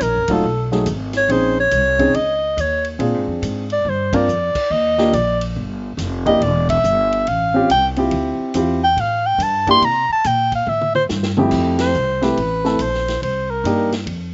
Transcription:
0.00 upright bass A#1, soprano saxophone A#4, hi-hat pedal, ride
0.15 upright bass F#1
0.28 upright bass D#1, upright piano F#3 A3 D#4 F4, kick, ride
0.33 soprano saxophone A4
0.44 upright bass B1
0.72 upright piano F#3 A3 D#4 G#4, snare
0.86 upright bass G#1, hi-hat pedal, ride
1.13 snare, ride
1.17 soprano saxophone C#5
1.29 upright bass A#1, upright piano C4 C#4 D#4 G#4, soprano saxophone C5, ride
1.60 soprano saxophone C#5
1.71 upright bass C2, hi-hat pedal, ride
1.99 upright piano C4 C#4 D#4 G#4, kick, ride
2.14 upright bass C#2, soprano saxophone D#5, ride
2.57 upright bass D#2, soprano saxophone C#5, hi-hat pedal, ride
2.85 ride
2.99 upright bass A#2, upright piano C4 D4 F4 G#4, ride
3.14 upright bass G#2
3.27 upright bass F2
3.42 upright bass G#2, hi-hat pedal, ride
3.70 soprano saxophone D5, ride
3.85 upright bass G2, mid tom
3.90 soprano saxophone C5
4.13 upright piano C4 D4 F4 A#4, soprano saxophone D5, kick, ride
4.27 upright bass F2, hi-hat pedal
4.55 muted upright bass stroke, kick, crash
4.70 upright bass D#2, soprano saxophone D#5
4.98 upright piano A#3 D4 F4 G4, snare
5.13 upright bass A#1, soprano saxophone D5, hi-hat pedal, ride
5.41 ride
5.56 upright bass G1
5.97 upright bass F1, snare, hi-hat pedal, ride
6.26 upright piano A#3 D4 E4 G4, soprano saxophone D#5, kick, ride
6.40 upright bass E1, soprano saxophone D5, ride
6.69 soprano saxophone E5, kick, ride
6.84 upright bass G1, hi-hat pedal
7.13 ride
7.27 upright bass A1, soprano saxophone F5, ride
7.54 upright piano C4 C#4 F4 G4
7.70 upright bass C2, soprano saxophone G5, hi-hat pedal, ride
7.96 upright piano C4 E4 F4 G4, ride
8.11 upright bass D2, ride
8.39 muted upright bass stroke
8.54 upright bass E2, upright piano C4 E4 F4 G4, hi-hat pedal, ride
8.84 soprano saxophone G5
8.96 upright bass A2, soprano saxophone F5, ride
9.26 soprano saxophone G5
9.38 upright bass G2, hi-hat pedal, ride
9.43 soprano saxophone A5
9.67 upright piano A#3 D4 E4 G4, soprano saxophone C6, kick, ride
9.81 upright bass C3, soprano saxophone A#5, ride
10.09 soprano saxophone A5, muted upright bass stroke
10.24 upright bass A#2, soprano saxophone G5, hi-hat pedal, ride
10.52 soprano saxophone F5, kick, ride
10.67 upright bass A2, soprano saxophone E5, mid tom
10.81 mid tom
10.95 soprano saxophone C5, mid tom
11.09 upright bass G2, snare, hi-hat pedal
11.23 snare
11.37 upright piano F2 A3 C4 E4 G4, mid tom
11.51 upright bass F2, kick, snare, crash
11.79 soprano saxophone C5, snare, ride
11.94 upright bass C2, hi-hat pedal
12.22 upright piano A3 C4 E4 G4, soprano saxophone B4, snare, ride
12.37 upright bass A1, ride
12.64 upright piano A3 C4 E4 A4, snare
12.79 upright bass A#1, soprano saxophone C5, hi-hat pedal, ride
12.94 snare
13.08 snare, ride
13.22 upright bass C2, soprano saxophone C5, ride
13.51 soprano saxophone A#4
13.64 upright bass G2, upright piano A#3 D4 D#4 G4, hi-hat pedal, ride
13.92 snare, ride
14.06 upright bass F2, ride

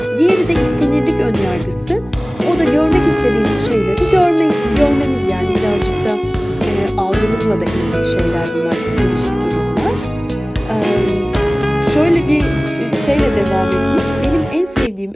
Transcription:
Already playing: synth keys A2 B3 E4 A4 B4, alto saxophone B4
0.03 closed hi-hat
0.29 alto saxophone A4, snare, closed hi-hat
0.44 fretless electric bass A1
0.55 fretless electric bass B1, synth keys B2 B3 D#4 G#4 B4, alto saxophone G#4, kick, closed hi-hat
0.70 fretless electric bass A1
0.81 fretless electric bass B1, alto saxophone G#4, closed hi-hat
1.08 fretless electric bass B1, closed hi-hat
1.34 fretless electric bass F#1, snare, closed hi-hat
1.61 fretless electric bass G#1, closed hi-hat
1.87 fretless electric bass B1, closed hi-hat
2.13 kick, closed hi-hat
2.40 alto saxophone F#4, snare, closed hi-hat
2.55 fretless electric bass B1
2.65 fretless electric bass A1, synth keys B3 D#4 G#4 B4, alto saxophone G#4, closed hi-hat
2.81 fretless electric bass B1
2.91 fretless electric bass C#2, synth keys C#3 C#4 D#4 E4 G#5, kick, closed hi-hat
3.19 fretless electric bass C#2, closed hi-hat
3.45 fretless electric bass G#1, snare, closed hi-hat
3.66 alto saxophone B4
3.71 fretless electric bass B1, alto saxophone A4, closed hi-hat
3.97 fretless electric bass C#2, kick, closed hi-hat
4.23 alto saxophone G#4, closed hi-hat
4.38 closed hi-hat
4.50 snare, closed hi-hat
4.65 fretless electric bass C#2
4.74 fretless electric bass F#1, synth keys A3 C#4 F#4 A4, alto saxophone F#4, kick, closed hi-hat
4.91 fretless electric bass E1
5.02 fretless electric bass F#1, closed hi-hat
5.29 fretless electric bass F#1, closed hi-hat
5.55 fretless electric bass E1, snare, closed hi-hat
5.82 fretless electric bass F#1, kick, closed hi-hat
6.08 closed hi-hat
6.23 fretless electric bass G#1
6.34 fretless electric bass G#1, kick, closed hi-hat
6.49 fretless electric bass A1, closed hi-hat
6.61 fretless electric bass F#1, alto saxophone F#4, snare, closed hi-hat
6.87 fretless electric bass G#1, closed hi-hat
7.12 fretless electric bass A1, synth keys A2 A3 B3 E4 A4, clean electric guitar E3, alto saxophone A4, kick, closed hi-hat
7.40 fretless electric bass A1, clean electric guitar E3, closed hi-hat
7.66 fretless electric bass E1, clean electric guitar A3, snare, closed hi-hat
7.80 clean electric guitar B3
7.93 fretless electric bass G#1, clean electric guitar E4, alto saxophone B4, closed hi-hat
8.18 fretless electric bass A1, clean electric guitar B3, kick, closed hi-hat
8.44 clean electric guitar E4, closed hi-hat
8.71 clean electric guitar B3, alto saxophone A4, snare, closed hi-hat
8.87 fretless electric bass A1
8.97 fretless electric bass B1, synth keys B2 G#3 B3 D#4 G#4, clean electric guitar D#3, alto saxophone G#4, kick, closed hi-hat
9.12 fretless electric bass A1
9.23 fretless electric bass B1, clean electric guitar D#3, alto saxophone G#4, closed hi-hat
9.50 fretless electric bass B1, clean electric guitar D#3, closed hi-hat
9.77 fretless electric bass F#1, clean electric guitar B3, snare, closed hi-hat
10.03 fretless electric bass G#1, clean electric guitar D#4, closed hi-hat
10.29 fretless electric bass B1, clean electric guitar B3, closed hi-hat
10.56 clean electric guitar D#4, kick, closed hi-hat
10.81 clean electric guitar B3, alto saxophone F#4, snare, closed hi-hat
10.96 fretless electric bass B1
11.08 fretless electric bass A1, clean electric guitar D#4, closed hi-hat
11.23 fretless electric bass B1
11.33 fretless electric bass C#2, synth keys C#3 E3 C#4 G#4 D#5, clean electric guitar E3, alto saxophone G#4, kick, closed hi-hat
11.61 fretless electric bass C#2, clean electric guitar E3, alto saxophone G#4, closed hi-hat
11.87 fretless electric bass G#1, clean electric guitar G#3, snare, closed hi-hat
12.14 fretless electric bass B1, clean electric guitar D#4, alto saxophone F#4, closed hi-hat
12.40 fretless electric bass C#2, clean electric guitar G#3, alto saxophone E4, kick, closed hi-hat
12.66 clean electric guitar D#4, closed hi-hat
12.81 closed hi-hat
12.93 clean electric guitar G#3, alto saxophone D#4, snare, closed hi-hat
13.07 fretless electric bass C#2
13.18 fretless electric bass F#1, synth keys A3 C#4 F#4 A4, clean electric guitar A3, alto saxophone C#4, kick, closed hi-hat
13.33 fretless electric bass E1
13.45 fretless electric bass F#1, clean electric guitar A3, closed hi-hat
13.72 fretless electric bass F#1, clean electric guitar A3, closed hi-hat
13.98 fretless electric bass E1, clean electric guitar C#4, snare, closed hi-hat
14.24 fretless electric bass F#1, clean electric guitar F#4, kick, closed hi-hat
14.76 fretless electric bass F#1, synth keys A3 C#4 F#4 A4, kick, snare, crash

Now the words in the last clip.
Diğeri de istenirlik ön yargısı. O da görmek istediğimiz şeyleri görme, görmemiz yani birazcık da e, algımızla da ilgili şeyler bunlar psikolojik durumlar. E, şöyle bir şeyle devam etmiş. Benim en sevdiğim